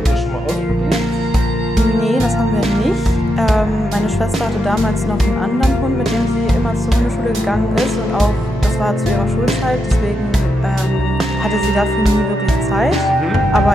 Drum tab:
HH |x-x-x-x-x-x-x-x-|x-x-x-x-x-x-x-x-|x-x-x-x-x-x-x-x-|x-x-x-x-x-x-----|
SD |----o-------o---|----o-------o---|----o-------o---|----o-------o---|
T2 |----------------|----------------|----------------|--------------o-|
FT |----------------|----------------|----------------|---------------o|
BD |o-----o-o-----o-|o-------o-o---o-|o-----o-o-----o-|o-------o-o-----|